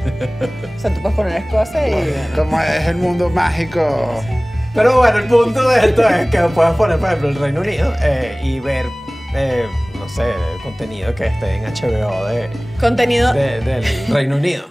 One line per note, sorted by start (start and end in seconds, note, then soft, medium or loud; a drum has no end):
0.00 0.18 A1 loud
0.00 0.20 D3 medium
0.00 0.21 G3 medium
0.00 0.22 E4 medium
0.00 0.20 G4 medium
0.00 0.23 A4 medium
0.00 0.61 D5 medium
0.00 kick medium
0.00 closed hi-hat loud
0.00 tambourine soft
0.21 0.39 A1 medium
0.21 0.54 D3 medium
0.21 0.54 G3 medium
0.21 0.53 E4 medium
0.21 0.44 F#4 medium
0.21 0.51 A4 medium
0.21 closed hi-hat medium
0.21 tambourine soft
0.43 0.61 A1 loud
0.43 0.66 E4 medium
0.43 snare loud
0.43 closed hi-hat loud
0.43 tambourine medium
0.53 0.86 G3 medium
0.53 0.86 E4 medium
0.53 0.86 A4 medium
0.64 0.83 A1 loud
0.64 0.88 G4 medium
0.64 closed hi-hat medium
0.64 tambourine soft
0.85 1.04 D2 loud
0.85 1.28 D3 medium
0.85 1.29 B3 medium
0.85 1.29 F4 medium
0.85 1.31 A4 medium
0.85 1.08 A4 loud
0.85 1.27 A5 loud
0.85 kick loud
0.85 closed hi-hat loud
0.85 tambourine medium
1.08 1.26 D2 loud
1.08 1.30 G4 medium
1.08 kick loud
1.08 closed hi-hat medium
1.08 tambourine medium
1.29 1.47 D2 loud
1.29 1.71 D3 medium
1.29 1.72 B3 medium
1.29 1.73 F4 medium
1.29 1.71 A4 medium
1.29 1.75 A4 medium
1.29 1.53 A5 loud
1.29 snare loud
1.29 closed hi-hat medium
1.29 tambourine medium
1.51 1.69 D3 loud
1.51 1.74 F5 medium
1.51 kick medium
1.51 closed hi-hat medium
1.51 tambourine medium
1.72 1.90 D2 loud
1.72 1.93 D3 medium
1.72 1.94 B3 medium
1.72 1.95 F4 medium
1.72 1.96 A4 medium
1.72 2.14 D5 medium
1.72 2.16 E5 medium
1.72 closed hi-hat medium
1.94 2.12 D2 loud
1.94 2.27 D3 medium
1.94 2.27 B3 medium
1.94 2.27 F4 medium
1.94 2.25 A4 medium
1.94 closed hi-hat medium
2.16 2.34 D2 loud
2.16 2.57 B4 medium
2.16 2.57 E5 medium
2.16 snare loud
2.16 closed hi-hat loud
2.16 tambourine medium
2.26 2.38 B3 soft
2.26 2.38 F4 soft
2.26 2.38 A4 medium
2.37 2.73 G1 medium
2.37 3.02 G3 medium
2.37 3.03 B3 medium
2.37 3.02 D4 medium
2.37 3.04 A4 medium
2.37 kick medium
2.37 closed hi-hat medium
2.37 tambourine medium
2.59 2.80 B4 loud
2.59 2.71 D5 medium
2.59 closed hi-hat loud
2.59 tambourine medium
2.70 3.02 G5 loud
2.81 2.99 G1 medium
2.81 3.03 A4 medium
2.81 kick loud
2.81 closed hi-hat medium
2.81 tambourine medium
3.02 3.20 G1 medium
3.02 3.45 G3 medium
3.02 3.46 B3 medium
3.02 3.46 D4 medium
3.02 3.24 G4 medium
3.02 3.47 A4 medium
3.02 3.08 F#5 medium
3.02 snare loud
3.02 closed hi-hat medium
3.02 tambourine medium
3.13 3.18 G5 medium
3.23 3.47 G2 loud
3.23 3.65 F#4 medium
3.23 4.06 A5 loud
3.23 kick medium
3.23 closed hi-hat medium
3.23 tambourine medium
3.45 3.63 A1 medium
3.45 3.65 G3 medium
3.45 3.67 C#4 medium
3.45 3.68 E4 medium
3.45 3.68 A4 medium
3.45 kick medium
3.45 closed hi-hat medium
3.45 tambourine soft
3.66 3.85 A1 loud
3.66 3.99 G3 medium
3.66 4.00 C#4 medium
3.66 3.89 E4 medium
3.66 4.00 E4 medium
3.66 3.98 A4 medium
3.66 closed hi-hat medium
3.66 tambourine soft
3.88 4.07 A1 medium
3.88 4.10 F#4 medium
3.88 snare medium
3.88 tambourine medium
4.00 4.34 C#4 medium
4.00 4.33 E4 medium
4.00 4.32 A4 medium
4.00 high tom medium
4.10 4.28 A1 medium
4.10 4.31 E4 medium
4.10 mid tom medium
4.10 tambourine medium
4.21 floor tom medium
4.31 4.50 A1 loud
4.31 4.53 A4 medium
4.31 4.72 A5 loud
4.31 kick loud
4.31 crash medium
4.31 tambourine medium
4.53 4.71 A1 loud
4.53 4.75 G4 medium
4.53 kick loud
4.53 hi-hat pedal medium
4.53 open hi-hat medium
4.53 tambourine medium
4.74 4.93 A1 medium
4.74 5.16 A4 medium
4.74 4.98 A5 loud
4.74 snare loud
4.74 hi-hat pedal medium
4.74 open hi-hat medium
4.74 tambourine medium
4.96 5.14 A2 loud
4.96 5.20 F#5 loud
4.96 kick medium
4.96 hi-hat pedal medium
4.96 open hi-hat medium
4.96 tambourine medium
5.18 5.36 A1 loud
5.18 5.62 B4 medium
5.18 5.62 E5 loud
5.18 hi-hat pedal medium
5.18 open hi-hat medium
5.39 5.58 A1 loud
5.39 hi-hat pedal medium
5.39 open hi-hat medium
5.39 tambourine soft
5.61 5.79 A1 medium
5.61 6.03 A4 medium
5.61 5.85 E5 medium
5.61 snare loud
5.61 hi-hat pedal medium
5.61 open hi-hat loud
5.61 tambourine medium
5.82 6.01 A1 loud
5.82 6.05 G5 medium
5.82 kick medium
5.82 hi-hat pedal medium
5.82 open hi-hat medium
5.82 tambourine soft
6.04 6.23 A1 loud
6.04 6.26 A4 loud
6.04 6.46 E5 medium
6.04 hi-hat pedal medium
6.04 open hi-hat loud
6.04 tambourine medium
6.26 6.44 A1 medium
6.26 6.48 G4 medium
6.26 kick loud
6.26 hi-hat pedal medium
6.26 open hi-hat medium
6.26 tambourine medium
6.47 6.66 A1 loud
6.47 6.69 F#4 medium
6.47 6.72 E5 medium
6.47 snare loud
6.47 hi-hat pedal medium
6.47 open hi-hat medium
6.47 tambourine medium
6.69 6.87 A2 medium
6.69 7.11 G4 medium
6.69 6.93 D5 medium
6.69 kick medium
6.69 hi-hat pedal medium
6.69 open hi-hat medium
6.69 tambourine medium
6.91 7.09 A1 loud
6.91 7.35 E5 medium
6.91 kick medium
6.91 hi-hat pedal medium
6.91 open hi-hat loud
7.12 7.31 A1 loud
7.12 7.35 F#4 medium
7.12 hi-hat pedal medium
7.12 open hi-hat medium
7.34 7.52 A1 loud
7.34 7.56 E4 medium
7.34 snare loud
7.34 hi-hat pedal medium
7.34 open hi-hat loud
7.34 tambourine medium
7.56 7.74 A1 loud
7.56 7.78 G4 medium
7.56 hi-hat pedal medium
7.56 open hi-hat medium
7.56 tambourine medium
7.77 7.96 D2 loud
7.77 7.99 A4 loud
7.77 8.18 F5 medium
7.77 kick loud
7.77 hi-hat pedal medium
7.77 open hi-hat loud
7.77 tambourine medium
7.99 8.18 D2 loud
7.99 8.21 G4 medium
7.99 kick loud
7.99 hi-hat pedal medium
7.99 open hi-hat medium
7.99 tambourine medium
8.21 8.39 D2 loud
8.21 8.62 A4 medium
8.21 8.43 F5 medium
8.21 snare loud
8.21 hi-hat pedal medium
8.21 open hi-hat loud
8.21 tambourine medium
8.42 8.61 D3 loud
8.42 8.64 A5 medium
8.42 kick medium
8.42 hi-hat pedal medium
8.42 open hi-hat medium
8.42 tambourine medium
8.63 8.82 D2 loud
8.63 9.06 B4 medium
8.63 9.05 B5 loud
8.63 hi-hat pedal medium
8.63 open hi-hat medium
8.63 tambourine soft
8.86 9.04 D2 loud
8.86 hi-hat pedal medium
8.86 open hi-hat medium
8.86 tambourine soft
9.06 9.25 D2 loud
9.06 9.49 A4 medium
9.06 9.30 B5 loud
9.06 snare loud
9.06 hi-hat pedal medium
9.06 open hi-hat loud
9.06 tambourine loud
9.28 9.65 G1 loud
9.28 9.51 G5 medium
9.28 kick medium
9.28 hi-hat pedal medium
9.28 open hi-hat medium
9.28 tambourine medium
9.50 9.73 A4 loud
9.50 9.93 B5 loud
9.50 hi-hat pedal medium
9.50 open hi-hat loud
9.50 tambourine medium
9.73 9.90 G1 medium
9.73 9.94 G4 medium
9.73 kick loud
9.73 hi-hat pedal medium
9.73 open hi-hat medium
9.73 tambourine medium
9.93 10.12 G1 medium
9.93 10.16 F#4 medium
9.93 10.18 B5 loud
9.93 snare loud
9.93 hi-hat pedal medium
9.93 open hi-hat medium
9.93 tambourine medium
10.16 10.34 G2 medium
10.16 10.57 G4 medium
10.16 10.39 C#6 loud
10.16 kick medium
10.16 hi-hat pedal medium
10.16 open hi-hat medium
10.16 tambourine medium
10.37 10.55 G1 loud
10.37 10.81 B5 loud
10.37 kick medium
10.37 hi-hat pedal medium
10.37 open hi-hat medium
10.37 tambourine soft
10.59 10.77 G1 medium
10.59 10.81 F#4 medium
10.59 hi-hat pedal medium
10.59 open hi-hat medium
10.59 tambourine soft
10.81 10.99 G1 loud
10.81 11.02 E4 medium
10.81 snare loud
10.81 hi-hat pedal medium
10.81 open hi-hat loud
10.81 tambourine loud
11.02 11.20 G1 medium
11.02 11.24 G4 medium
11.02 kick medium
11.02 hi-hat pedal medium
11.02 open hi-hat medium
11.02 tambourine soft
11.24 11.42 A1 loud
11.24 11.67 D3 medium
11.24 11.67 G3 medium
11.24 11.68 E4 medium
11.24 11.46 A4 loud
11.24 11.70 A4 medium
11.24 11.65 A5 loud
11.24 kick loud
11.24 hi-hat pedal medium
11.24 open hi-hat loud
11.24 tambourine medium
11.45 11.63 A1 loud
11.45 11.67 G4 medium
11.45 kick loud
11.45 hi-hat pedal medium
11.45 open hi-hat medium
11.45 tambourine medium
11.67 11.85 A1 loud
11.67 12.11 D3 medium
11.67 12.11 G3 medium
11.67 12.12 E4 medium
11.67 12.08 A4 medium
11.67 12.14 A4 medium
11.67 11.90 A5 loud
11.67 snare loud
11.67 hi-hat pedal medium
11.67 open hi-hat medium
11.67 tambourine medium
11.89 12.07 A2 loud
11.89 12.10 F#5 medium
11.89 kick medium
11.89 hi-hat pedal medium
11.89 open hi-hat medium
11.89 tambourine medium
12.10 12.28 A1 loud
12.10 12.31 D3 medium
12.10 12.32 G3 medium
12.10 12.33 E4 medium
12.10 12.55 B4 medium
12.10 12.51 E5 medium
12.10 hi-hat pedal medium
12.10 open hi-hat loud
12.10 tambourine soft
12.14 12.34 A4 medium
12.32 12.50 A1 medium
12.32 12.65 D3 medium
12.32 12.65 G3 medium
12.32 12.65 E4 medium
12.32 12.63 A4 medium
12.32 hi-hat pedal medium
12.32 open hi-hat medium
12.32 tambourine soft
12.53 12.72 A1 medium
12.53 12.95 A4 medium
12.53 12.63 E5 medium
12.53 snare loud
12.53 hi-hat pedal medium
12.53 open hi-hat loud
12.53 tambourine loud
12.64 12.97 G3 medium
12.64 12.98 E4 soft
12.64 12.97 A4 medium
12.75 12.93 A1 loud
12.75 kick medium
12.75 hi-hat pedal medium
12.75 open hi-hat medium
12.75 tambourine medium
12.96 13.15 A1 loud
12.96 13.41 D3 medium
12.96 13.41 G3 medium
12.96 13.41 E4 medium
12.96 13.19 A4 loud
12.96 13.44 A4 medium
12.96 13.38 A5 loud
12.96 hi-hat pedal medium
12.96 open hi-hat loud
12.96 tambourine medium
13.19 13.37 A1 medium
13.19 13.40 G4 medium
13.19 kick loud
13.19 hi-hat pedal medium
13.19 open hi-hat medium
13.19 tambourine medium
13.40 13.58 A1 loud
13.40 13.82 D3 medium
13.40 13.83 G3 medium
13.40 13.84 E4 medium
13.40 13.61 F#4 medium
13.40 13.63 A5 loud
13.40 snare loud
13.40 hi-hat pedal medium
13.40 open hi-hat medium
13.40 tambourine medium
13.44 13.86 A4 medium
13.61 13.80 A2 loud
13.61 14.03 G4 medium
13.61 13.85 F#5 medium
13.61 kick medium
13.61 hi-hat pedal medium
13.61 open hi-hat medium
13.61 tambourine medium
13.83 14.01 A1 loud
13.83 14.04 D3 medium
13.83 14.05 G3 medium
13.83 14.06 E4 medium
13.83 14.07 A4 medium
13.83 14.15 E5 loud
13.83 kick medium
13.83 hi-hat pedal medium
13.83 open hi-hat loud
14.04 14.15 A1 loud
14.04 14.15 D3 medium
14.04 14.15 G3 medium
14.04 14.15 E4 medium
14.04 14.15 F#4 medium
14.04 14.15 A4 medium
14.04 hi-hat pedal medium
14.04 open hi-hat medium
14.04 tambourine soft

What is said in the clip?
O sea, tú puedes poner Escocia y... bueno. Como es el mundo mágico. Pero bueno, el punto de esto es que puedes poner, por ejemplo, el Reino Unido eh, y ver, eh, no sé, contenido que esté en HBO de, Contenido de- del Reino Unido.